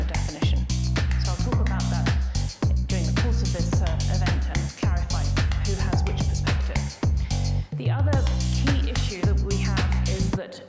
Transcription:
0.01 tambourine soft
0.14 0.24 F#1 medium
0.14 finger snap medium
0.14 open hi-hat loud
0.14 tambourine medium
0.29 tambourine soft
0.42 0.61 B1 medium
0.42 kick loud
0.42 tambourine soft
0.56 tambourine soft
0.69 1.31 B1 medium
0.69 open hi-hat loud
0.69 tambourine medium
0.84 tambourine soft
0.97 kick loud
0.97 clap loud
0.97 tambourine soft
1.11 finger snap medium
1.11 tambourine soft
1.25 open hi-hat loud
1.25 tambourine medium
1.39 1.48 A1 medium
1.39 tambourine soft
1.52 2.14 B1 loud
1.52 kick loud
1.52 tambourine soft
1.67 finger snap medium
1.67 tambourine soft
1.80 open hi-hat loud
1.80 tambourine medium
1.94 tambourine soft
2.07 kick loud
2.07 clap loud
2.07 tambourine soft
2.21 tambourine soft
2.35 2.44 F#1 loud
2.35 open hi-hat loud
2.35 tambourine medium
2.49 tambourine soft
2.62 2.81 B1 medium
2.62 kick loud
2.62 tambourine soft
2.76 tambourine soft
2.90 3.52 B1 loud
2.90 open hi-hat loud
2.90 tambourine medium
3.04 tambourine soft
3.17 kick loud
3.17 clap loud
3.17 tambourine soft
3.32 tambourine soft
3.45 open hi-hat loud
3.45 tambourine medium
3.59 3.68 A1 medium
3.59 tambourine soft
3.73 4.34 F#1 loud
3.73 kick loud
3.73 tambourine soft
3.87 finger snap medium
3.87 tambourine soft
4.00 open hi-hat medium
4.00 tambourine medium
4.14 tambourine soft
4.27 kick loud
4.27 clap loud
4.27 tambourine soft
4.42 tambourine soft
4.55 4.65 C#2 medium
4.55 finger snap medium
4.55 open hi-hat loud
4.55 tambourine medium
4.69 tambourine soft
4.83 5.01 F#1 medium
4.83 kick loud
4.83 tambourine soft
4.97 tambourine soft
5.10 5.72 F#1 medium
5.10 open hi-hat loud
5.10 tambourine medium
5.24 tambourine soft
5.38 kick loud
5.38 clap loud
5.38 tambourine soft
5.52 finger snap medium
5.52 tambourine soft
5.65 open hi-hat loud
5.65 tambourine medium
5.79 5.88 E1 medium
5.79 tambourine soft
5.93 6.55 F#1 loud
5.93 kick loud
5.93 tambourine soft
6.07 finger snap medium
6.07 tambourine soft
6.20 kick medium
6.20 open hi-hat loud
6.20 tambourine medium
6.35 tambourine soft
6.48 kick loud
6.48 clap loud
6.48 tambourine soft
6.62 tambourine soft
6.75 6.85 C#2 medium
6.75 finger snap medium
6.75 open hi-hat loud
6.75 tambourine medium
6.90 tambourine soft
7.03 7.22 F#1 medium
7.03 kick loud
7.03 tambourine soft
7.17 tambourine soft
7.30 7.58 F#1 loud
7.30 open hi-hat loud
7.30 tambourine medium
7.45 tambourine soft
7.72 high tom soft
7.85 mid tom medium
7.99 mid tom medium
8.13 8.75 B1 loud
8.13 kick loud
8.13 tambourine soft
8.13 crash loud
8.27 finger snap medium
8.27 tambourine soft
8.40 open hi-hat loud
8.40 tambourine medium
8.55 tambourine soft
8.68 kick loud
8.68 clap loud
8.68 tambourine soft
8.82 tambourine soft
8.96 9.05 F#1 loud
8.96 finger snap medium
8.96 open hi-hat loud
8.96 tambourine medium
9.10 tambourine soft
9.23 9.42 B1 medium
9.23 kick loud
9.23 tambourine soft
9.37 tambourine soft
9.50 10.12 B1 medium
9.50 open hi-hat loud
9.50 tambourine medium
9.65 tambourine soft
9.78 kick loud
9.78 clap loud
9.78 tambourine soft
9.92 finger snap medium
9.92 tambourine soft
10.06 open hi-hat loud
10.06 tambourine medium
10.19 10.29 A1 medium
10.19 tambourine soft
10.33 10.39 B1 medium
10.33 kick loud
10.33 tambourine soft

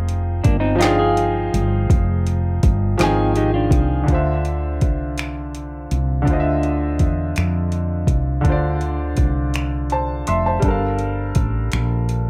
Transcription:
0.00 0.41 F1 medium
0.00 0.74 F3 medium
0.00 0.76 D#4 medium
0.00 0.22 F4 medium
0.00 0.22 G#4 medium
0.00 0.79 G#4 medium
0.00 0.80 F5 medium
0.00 0.77 G5 medium
0.09 closed hi-hat soft
0.44 1.50 G1 medium
0.44 0.60 A#3 medium
0.44 0.60 D4 medium
0.44 kick medium
0.44 closed hi-hat medium
0.60 0.79 C4 medium
0.60 0.79 D#4 medium
0.76 2.93 F3 medium
0.76 2.94 D#4 medium
0.80 0.98 D4 medium
0.80 0.98 F4 medium
0.80 2.95 G5 medium
0.80 snare medium
0.80 closed hi-hat medium
0.84 2.97 G#4 medium
0.84 2.98 F5 medium
0.99 2.04 F4 medium
0.99 2.04 G#4 medium
1.17 closed hi-hat medium
1.54 1.87 G1 medium
1.54 closed hi-hat medium
1.90 2.59 F1 loud
1.90 kick loud
1.90 closed hi-hat medium
2.27 closed hi-hat soft
2.63 2.97 G1 medium
2.63 kick medium
2.63 closed hi-hat medium
2.98 3.68 G#1 medium
2.98 4.08 D#3 medium
2.98 4.08 F3 medium
2.98 3.34 C4 medium
2.98 3.34 D#4 medium
2.98 4.09 G5 medium
2.98 snare medium
2.98 closed hi-hat medium
3.02 4.10 G#4 medium
3.02 4.11 G#5 medium
3.36 3.54 D#4 medium
3.36 3.54 G4 medium
3.36 closed hi-hat medium
3.54 4.07 D4 medium
3.54 4.06 F4 medium
3.71 4.04 C2 medium
3.71 kick medium
3.71 closed hi-hat medium
4.03 6.20 D3 medium
4.03 6.22 D4 soft
4.08 4.82 D2 medium
4.08 6.23 F4 medium
4.08 6.25 C5 medium
4.08 kick medium
4.08 closed hi-hat medium
4.14 6.26 E5 medium
4.45 closed hi-hat soft
4.81 5.87 C2 medium
4.81 kick medium
4.81 closed hi-hat medium
5.18 finger snap medium
5.18 closed hi-hat medium
5.55 closed hi-hat soft
5.91 6.24 C2 medium
5.91 closed hi-hat medium
6.22 8.39 D3 medium
6.22 8.40 D4 medium
6.27 7.01 D2 medium
6.27 8.42 F4 medium
6.27 8.43 C5 medium
6.27 kick medium
6.27 closed hi-hat medium
6.33 6.36 D#5 medium
6.40 8.48 E5 medium
6.63 closed hi-hat soft
6.99 7.33 E2 medium
6.99 kick medium
6.99 closed hi-hat medium
7.36 8.06 F2 medium
7.36 finger snap medium
7.36 closed hi-hat medium
7.72 closed hi-hat soft
8.07 8.41 C2 medium
8.07 kick medium
8.07 closed hi-hat medium
8.41 10.57 D3 medium
8.41 10.59 D4 medium
8.41 kick medium
8.41 closed hi-hat medium
8.45 9.14 D2 medium
8.45 10.60 F4 medium
8.49 9.90 C5 medium
8.49 9.91 D5 medium
8.81 closed hi-hat soft
9.17 10.23 C2 medium
9.17 kick medium
9.17 closed hi-hat medium
9.54 finger snap medium
9.54 closed hi-hat medium
9.90 10.26 C5 soft
9.90 10.26 A5 medium
9.90 closed hi-hat soft
10.27 10.60 F1 medium
10.27 10.45 E5 medium
10.27 10.45 C6 medium
10.27 closed hi-hat medium
10.46 10.81 C5 soft
10.46 10.80 A5 medium
10.59 11.32 G1 medium
10.59 12.30 G3 medium
10.59 12.30 D4 soft
10.59 kick medium
10.59 closed hi-hat medium
10.65 12.30 A4 medium
10.65 12.30 A#4 medium
10.71 12.30 F5 medium
10.99 closed hi-hat soft
11.35 11.69 A1 medium
11.35 kick medium
11.35 closed hi-hat medium
11.72 12.30 A#1 medium
11.72 finger snap medium
11.72 closed hi-hat medium
12.09 closed hi-hat soft

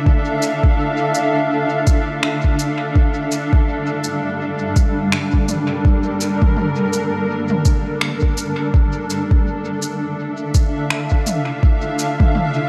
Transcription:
0.00 12.68 D4 medium
0.00 12.68 A4 medium
0.00 4.15 E5 medium
0.00 4.71 F5 medium
0.06 kick loud
0.42 shaker soft
0.63 kick loud
1.15 shaker soft
1.87 kick loud
1.87 shaker soft
2.23 finger snap medium
2.44 kick medium
2.59 shaker soft
2.95 8.74 G3 medium
2.95 kick loud
3.31 shaker soft
3.53 kick loud
4.04 shaker soft
4.76 kick loud
4.76 shaker soft
5.07 8.74 A#4 medium
5.12 finger snap medium
5.33 kick medium
5.48 mid tom medium
5.48 shaker soft
5.85 kick loud
6.21 shaker soft
6.42 kick medium
6.42 mid tom medium
6.57 mid tom medium
6.93 shaker soft
7.50 mid tom medium
7.65 kick loud
7.65 shaker soft
8.01 finger snap medium
8.23 kick medium
8.37 shaker soft
8.74 kick loud
9.10 shaker soft
9.31 kick medium
9.43 12.68 E5 medium
9.82 shaker soft
9.88 12.68 F5 medium
10.54 kick medium
10.54 shaker soft
10.90 finger snap medium
11.12 kick medium
11.27 mid tom medium
11.27 shaker soft
11.63 kick loud
11.99 shaker medium
12.20 kick loud
12.20 mid tom medium
12.35 mid tom medium

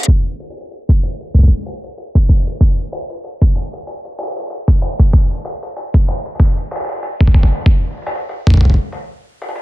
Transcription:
0.03 closed hi-hat soft
0.08 kick loud
0.26 closed hi-hat soft
0.40 closed hi-hat medium
0.50 closed hi-hat medium
0.57 closed hi-hat soft
0.61 closed hi-hat medium
0.71 closed hi-hat soft
0.89 kick loud
0.89 closed hi-hat soft
1.03 closed hi-hat medium
1.20 closed hi-hat soft
1.34 kick soft
1.34 closed hi-hat soft
1.39 kick medium
1.43 kick medium
1.48 kick medium
1.52 closed hi-hat soft
1.66 closed hi-hat medium
1.84 closed hi-hat soft
1.98 closed hi-hat soft
2.15 kick loud
2.15 closed hi-hat soft
2.29 kick medium
2.29 closed hi-hat medium
2.47 closed hi-hat soft
2.61 kick loud
2.61 closed hi-hat soft
2.78 closed hi-hat soft
2.92 closed hi-hat medium
3.10 closed hi-hat soft
3.24 closed hi-hat soft
3.42 kick loud
3.42 closed hi-hat soft
3.55 closed hi-hat medium
3.73 closed hi-hat soft
3.87 closed hi-hat soft
4.05 closed hi-hat soft
4.19 closed hi-hat medium
4.23 closed hi-hat medium
4.27 closed hi-hat medium
4.32 closed hi-hat soft
4.36 closed hi-hat soft
4.40 closed hi-hat soft
4.43 closed hi-hat soft
4.47 closed hi-hat soft
4.50 closed hi-hat medium
4.68 kick loud
4.68 closed hi-hat soft
4.82 closed hi-hat medium
4.99 kick medium
4.99 closed hi-hat medium
5.13 kick loud
5.13 closed hi-hat soft
5.31 closed hi-hat soft
5.34 closed hi-hat soft
5.38 closed hi-hat soft
5.41 closed hi-hat soft
5.45 closed hi-hat medium
5.63 closed hi-hat soft
5.76 closed hi-hat soft
5.94 kick loud
5.94 closed hi-hat soft
6.08 closed hi-hat medium
6.26 closed hi-hat soft
6.35 closed hi-hat soft
6.40 kick loud
6.40 closed hi-hat soft
6.45 closed hi-hat soft
6.57 closed hi-hat soft
6.71 closed hi-hat medium
6.76 closed hi-hat medium
6.80 closed hi-hat medium
6.84 closed hi-hat soft
6.89 closed hi-hat soft
6.92 closed hi-hat soft
6.96 closed hi-hat soft
6.99 closed hi-hat soft
7.03 closed hi-hat soft
7.20 kick loud
7.20 closed hi-hat soft
7.27 kick medium
7.34 kick loud
7.34 closed hi-hat medium
7.40 kick medium
7.40 closed hi-hat medium
7.45 closed hi-hat medium
7.52 closed hi-hat soft
7.55 closed hi-hat soft
7.61 closed hi-hat soft
7.66 kick loud
7.84 closed hi-hat soft
7.87 closed hi-hat soft
7.91 closed hi-hat soft
7.94 closed hi-hat soft
7.98 closed hi-hat soft
8.02 closed hi-hat soft
8.06 closed hi-hat medium
8.11 closed hi-hat soft
8.15 closed hi-hat soft
8.29 closed hi-hat soft
8.47 kick loud
8.47 closed hi-hat soft
8.50 kick medium
8.54 kick medium
8.57 kick medium
8.57 closed hi-hat medium
8.61 kick soft
8.65 kick soft
8.70 kick soft
8.74 kick soft
8.92 closed hi-hat soft
9.42 closed hi-hat soft
9.49 closed hi-hat soft
9.56 closed hi-hat soft

